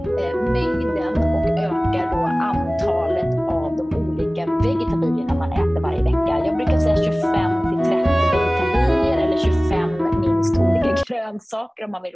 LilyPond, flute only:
\new Staff \with { instrumentName = "Flute" } { \time 5/4 \key e \major \tempo 4 = 109 b'2 e''8. fis''16 fis''8. a''16 gis''8. e''16~ | e''4.~ e''16 r2. r16 | r4 e''8. fis''16 dis''4 fis''8. fis''16 e''8. dis''16 | fis''8. gis''16 e''4 r2 e''8 cis''8 | }